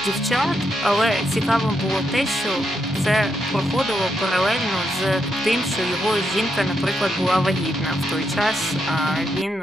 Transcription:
distorted electric guitar
Already playing: C#3 G#3 C#4
0.13 C#3 G#3
0.33 F#2 C#3
0.43 F#2 C#3
0.54 F#2 C#3
0.61 F#2 C#3
0.71 C#3 G#3 C#4
0.92 A2 E3
1.01 F#2 C#3
1.11 F#2 C#3
1.21 F#2 C#3
1.32 F#2 C#3
1.41 F#2 C#3
1.51 F#2 C#3
1.59 F#2 C#3
1.69 F#2 C#3
1.79 F#2 C#3
1.90 F#2 C#3
1.99 F#2 C#3
2.08 F#2 C#3
2.17 F#2 C#3
2.27 C#3 G#3 C#4
2.46 A2 E3
2.56 F#2 C#3
2.64 F#2 C#3
2.75 F#2 C#3
2.84 F#2 C#3
2.95 F#2 C#3
3.04 F#2 C#3
3.14 F#2 C#3
3.23 F#2 C#3
3.34 F#2 C#3
3.41 F#2 C#3
3.50 F#2 C#3
3.59 F#2 C#3
3.70 F#2 C#3
3.79 C#3 G#3 C#4
3.98 A2 E3
4.08 F#2 C#3
4.17 E2 B2 E3
4.38 F#2 C#3
4.47 B2 F#3
4.57 A2 E3
4.65 F#2 C#3
4.75 A2 E3
4.84 F#2 C#3
4.93 F#2 C#3
5.03 F#2 C#3
5.13 F#2 C#3
5.23 F#2 C#3
5.32 C#3 G#3 C#4
5.53 A2 E3
5.64 F#2 C#3
5.72 E2 B2 E3
5.93 F#2 C#3
6.02 B2 F#3
6.12 A2 E3
6.22 F#2 C#3
6.30 A2 E3
6.40 F#2 C#3
6.49 F#2 C#3
6.59 F#2 C#3
6.67 F#2 C#3
6.77 F#2 C#3
6.87 C#3 G#3 C#4
7.06 A2 E3
7.17 F#2 C#3
7.27 F#2 C#3
7.35 F#2 C#3
7.45 F#2 C#3
7.56 F#2 C#3
7.65 F#2 C#3
7.74 F#2 C#3
7.84 F#2 C#3
7.92 F#2 C#3
8.03 F#2 C#3
8.13 F#2 C#3
8.22 F#2 C#3
8.32 F#2 C#3
8.40 C#3 G#3 C#4
8.60 A2 E3
8.70 F#2 C#3
8.79 F#2 C#3
8.88 F#2 C#3
8.97 F#2 C#3
9.07 F#2 C#3
9.16 F#2 C#3
9.27 F#2 C#3
9.37 F#2 C#3

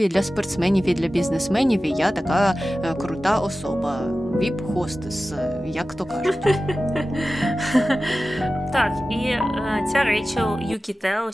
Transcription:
grand piano
0.14 F#1 A#4
0.51 C#2
0.84 A#3
1.17 C#4 C#5
1.57 F#4
1.90 C#4 D#5
2.25 F1 F5
2.61 B3 C#5
2.97 C#4 G#4
3.30 F#1 D#5
3.65 A#3 C#5
4.00 A#3 F#4
4.33 G#1 B4
4.69 D#2
5.04 G#3
5.37 B3 D#5
5.75 D#4
6.09 B3 F5
6.43 G1 G5
6.77 A#3 D#5
7.11 C#4 D#4
7.42 G#1 F5
7.75 G#3 D#5
8.09 B3 F#4
8.38 F#1 F#5
8.73 C#2 A5
9.09 A3
9.40 C#4 B5
9.74 F#4 A5
10.06 C#4
10.37 E2 G5
10.69 E3

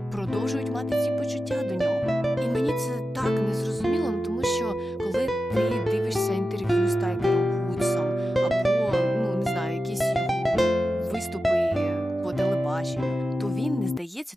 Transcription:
nylon-string guitar
Already playing: G#3 G#4
0.00 B2
0.26 A2 C4 E4
0.33 A4
0.92 D5
1.51 C5
1.80 D5
2.02 C3 A3 E4
2.08 E5
2.24 D5
2.37 C5
2.55 A4
2.69 B4
3.20 C3 A3 E4
3.26 A4
3.79 F2 A3
3.84 F4
4.44 B4
5.00 A4
5.14 C5
5.28 B4
5.51 A2 A3 F4
5.56 C5
5.71 B4
5.86 A4
6.15 G4
6.64 A2 A3
6.69 F4
7.19 B2 G3 F4
7.24 G4
7.76 B2 G3 F4
7.81 D5
8.36 C5
8.51 E5
8.65 D5
8.88 C3 G3 E4
8.93 C5
9.46 F5
10.00 E5
10.16 F5
10.29 G5
10.45 E5
10.53 F2 A3 F4
10.58 C5
11.14 F5
11.45 E5
11.71 G2 B3 D4
11.76 D5
12.32 C3 C4
12.37 E4 D5
12.96 C3 C4 E4
13.03 C5

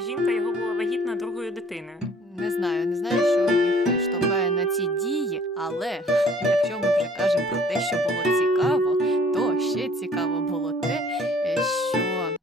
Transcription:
steel-string acoustic guitar
Already playing: G3 G4
0.17 F4
0.54 F4
2.01 G3
2.38 F4
3.10 D4 F4 D5
3.47 F4 A4
3.85 B3 G4
4.21 G3 G4
5.70 B4
6.08 D5
6.26 F5
6.42 G3 D5
6.63 A4
6.83 D5
7.00 F5
7.19 D5
7.37 A4
7.51 G4 D5
7.75 F5
7.92 D5
8.08 A4
8.25 F#4
8.62 D3
9.00 D4
9.36 D4
9.74 D4
10.12 D4
10.83 D3 F5
11.20 D5
11.56 C5
11.94 D4 A4

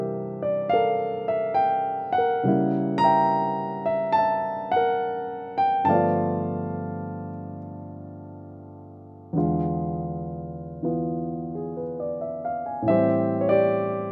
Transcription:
grand piano
Already playing: C3 E3 G3 A#3 C4 D4 G4 A#4 E5
0.43 D5
0.69 A4 A#4 F5
1.28 E5
1.54 G5
2.13 F#5
2.18 A#4
2.43 C#3 G3 A#3
2.48 E4
2.98 A#5
3.04 E5 G5
3.86 E5
4.12 A5
4.18 E5
4.72 F#5
4.76 A#4
5.58 G5
5.84 G2 D3 F3 A5
5.89 A3 B3 D5 F5
5.95 F4
9.33 E2 D3 G#3
9.38 F4
10.83 E3 B3 F4
11.55 G#4
11.77 B4
12.00 D5
12.21 E5
12.45 F5
12.66 G#5
12.82 A2 E3
12.88 G3 G4 C5 E5
12.93 C4
13.41 C#5
13.49 G4 D5

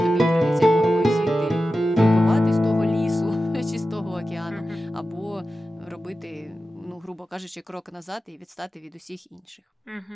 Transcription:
nylon-string guitar
Already playing: A4
0.00 F3
0.20 E3 B4
0.41 D3
0.62 E3 A4
0.83 F3
1.05 E3 G#4
1.27 D3
1.50 E3
1.74 F3
1.96 A2 E3 C4 E4 A4

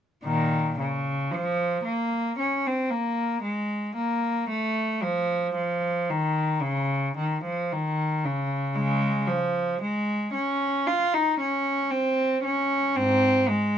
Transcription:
cello
0.24 A#2 D#3
0.79 C#3
1.31 F3
1.84 A#3
2.39 C#4
2.67 C4
2.90 A#3
3.43 G#3
3.96 A#3
4.49 A3
5.03 F3
5.55 F3
6.10 D#3
6.62 C#3
7.18 D#3
7.44 F3
7.73 D#3
8.25 C#3
8.75 C#3 G#3
9.28 F3
9.82 G#3
10.34 C#4
10.87 F4
11.14 D#4
11.40 C#4
11.90 C4
12.43 C#4
12.95 G#2 C4
13.49 G#3

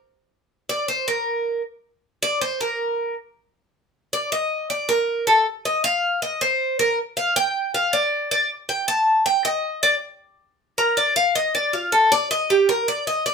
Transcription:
cuban tres
0.69 D5
0.88 C5
1.08 A#4
2.23 D5
2.41 C5
2.61 A#4
4.13 D5
4.32 D#5
4.70 D5
4.89 A#4
5.27 A4
5.65 D#5
5.84 F5
6.22 D#5
6.41 C5
6.79 A#4
7.17 F5
7.36 G5
7.74 F5
7.93 D5
8.31 D5
8.69 G5
8.88 A5
9.26 G5
9.45 D#5
9.83 D5
10.78 A#4
10.97 D5
11.16 F5
11.35 D#5
11.55 D5
11.73 F4
11.92 A4
12.12 D5
12.31 D#5
12.50 G4
12.69 A#4
12.88 D5
13.07 D#5
13.26 D5

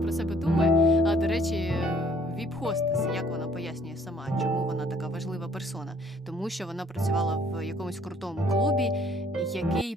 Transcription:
harp
Already playing: E2 G3 B3 F#4 G4 B4
0.46 E2 G3
0.53 B3 F#4
0.60 E5
1.69 B2 A3
1.75 D4
1.80 F#4 F#5
2.65 D5
2.94 B2
2.98 A3 D4
3.04 F#4
3.08 B4
4.27 C3
4.31 G3 C4
4.37 D#4 A4
6.96 G2 A3
7.02 B3 G4
8.37 G2 A3
8.44 B3 G4
8.50 D5
9.34 C5
9.61 E2 G3
9.68 B3 F#4
9.75 B4

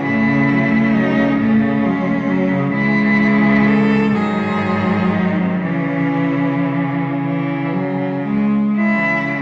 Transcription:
cello
Already playing: C#3
0.04 A2 A3 E4
0.27 C#3
0.48 F#3
0.71 A3
0.93 F#3 D#4
1.16 C#3
1.39 A2 A3 C#4
1.60 C#3
1.84 F#3 G#3
2.06 A3
2.28 F#3
2.51 C#3
2.72 C#3 E3 G#3 E4
3.67 A4
4.14 G#2 D#3 F#3 G#4
5.12 D#4
5.38 C4
5.63 C#3 E3 C#4
7.22 E3
7.72 F#3
8.25 G#3
8.73 C#3 G#3 E4
8.97 E3
9.20 G#3

